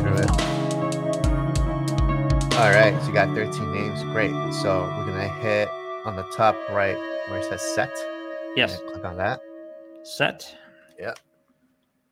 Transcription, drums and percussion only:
0.17 closed hi-hat
0.23 closed hi-hat
0.28 kick, closed hi-hat
0.33 closed hi-hat
0.38 snare, clap, closed hi-hat
0.71 closed hi-hat
0.92 closed hi-hat
1.13 closed hi-hat
1.24 kick, closed hi-hat
1.55 kick, closed hi-hat
1.88 closed hi-hat
1.98 kick
2.30 kick
2.41 closed hi-hat
2.51 snare, clap
2.62 closed hi-hat
2.73 closed hi-hat
2.83 cross-stick

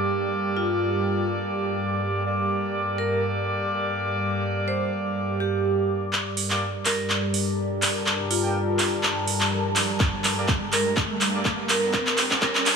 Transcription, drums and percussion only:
6.13 clap
6.37 open hi-hat
6.50 clap
6.85 clap, open hi-hat
7.10 clap
7.34 open hi-hat
7.82 clap, open hi-hat
8.06 clap
8.31 open hi-hat
8.79 clap, open hi-hat
9.03 clap
9.27 open hi-hat
9.41 clap
9.76 clap, open hi-hat
10.00 kick, clap
10.24 clap, open hi-hat
10.48 kick, clap
10.73 clap, open hi-hat
10.97 kick, clap
11.21 clap, open hi-hat
11.45 kick, clap
11.69 clap, open hi-hat
11.94 kick, clap
12.07 clap
12.18 clap, open hi-hat
12.31 kick, clap
12.42 kick, clap
12.55 clap
12.66 clap, open hi-hat

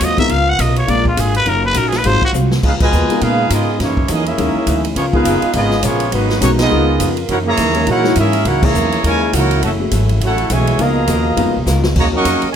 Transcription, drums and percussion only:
0.01 kick, hi-hat pedal, ride
0.18 kick, ride
0.29 kick, ride
0.59 kick, hi-hat pedal, ride
0.76 ride
0.88 kick, ride
1.05 kick
1.17 kick, hi-hat pedal, ride
1.34 ride
1.46 kick, ride
1.74 kick, hi-hat pedal, ride
1.92 snare, ride
2.04 kick, ride
2.22 kick
2.34 hi-hat pedal
2.51 snare
2.63 kick, crash
2.80 kick, crash
2.93 hi-hat pedal
3.10 ride
3.21 kick, ride
3.50 kick, hi-hat pedal, ride
3.80 kick, snare, ride
3.97 kick
4.08 kick, hi-hat pedal, ride
4.26 ride
4.38 kick, ride
4.67 kick, hi-hat pedal, ride
4.85 ride
4.96 kick, ride
5.13 kick
5.25 kick, hi-hat pedal, ride
5.42 ride
5.53 kick, ride
5.71 snare
5.83 kick, hi-hat pedal, ride
6.00 ride
6.12 kick, ride
6.30 snare
6.42 kick, hi-hat pedal, ride
6.59 snare, ride
7.00 kick, hi-hat pedal, ride
7.17 ride
7.29 kick, ride
7.57 kick, hi-hat pedal, ride
7.74 ride
7.87 kick, ride
8.04 snare
8.16 kick, hi-hat pedal, ride
8.33 ride
8.45 kick, ride
8.63 kick, crash
8.75 hi-hat pedal
8.92 ride
9.04 kick, ride
9.33 kick, hi-hat pedal, ride
9.51 ride
9.62 kick, ride
9.91 kick, hi-hat pedal, ride
10.09 ride
10.21 kick, ride
10.38 ride
10.50 kick, hi-hat pedal, ride
10.67 ride
10.79 kick, ride
11.07 kick, hi-hat pedal, ride
11.37 kick, ride
11.66 snare, hi-hat pedal
11.84 snare
11.96 kick, crash
12.25 kick, hi-hat pedal, ride
12.42 ride

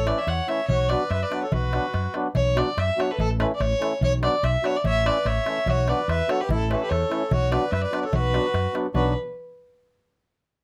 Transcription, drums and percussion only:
0.07 darbuka tek
0.28 darbuka tek
0.49 darbuka tek
0.60 darbuka tek
0.69 darbuka dum
0.81 darbuka tek
0.90 darbuka tek
1.11 darbuka tek
1.22 darbuka tek
1.32 darbuka tek
1.42 darbuka tek
1.52 darbuka dum
1.63 darbuka tek
1.73 darbuka tek
1.94 darbuka tek
2.04 darbuka tek
2.14 darbuka tek
2.35 darbuka dum
2.47 darbuka tek
2.57 darbuka tek
2.68 darbuka tek
2.78 darbuka tek
2.90 darbuka tek
3.00 darbuka tek
3.10 darbuka tek
3.20 darbuka dum
3.31 darbuka tek
3.40 darbuka tek
3.51 darbuka tek
3.61 darbuka tek
3.72 darbuka tek
3.82 darbuka tek
3.93 darbuka tek
4.03 darbuka dum
4.13 darbuka tek
4.23 darbuka tek
4.34 darbuka tek
4.44 darbuka tek
4.55 darbuka tek
4.64 darbuka tek
4.75 darbuka tek
4.85 darbuka dum
4.96 darbuka tek
5.06 darbuka tek
5.26 darbuka tek
5.37 darbuka tek
5.46 darbuka tek
5.59 darbuka tek
5.67 darbuka dum
5.78 darbuka tek
5.88 darbuka tek
6.00 darbuka tek
6.09 darbuka tek
6.20 darbuka tek
6.29 darbuka tek
6.41 darbuka tek
6.50 darbuka dum
6.62 darbuka tek
6.71 darbuka tek
6.82 darbuka tek
6.91 darbuka tek
7.02 darbuka tek
7.11 darbuka tek
7.31 darbuka dum
7.43 darbuka tek
7.52 darbuka tek
7.73 darbuka tek
7.84 darbuka tek
7.93 darbuka tek
8.04 darbuka tek
8.13 darbuka dum
8.25 darbuka tek
8.34 darbuka tek
8.46 darbuka tek
8.54 darbuka tek
8.75 darbuka tek
8.86 darbuka tek
8.95 darbuka dum

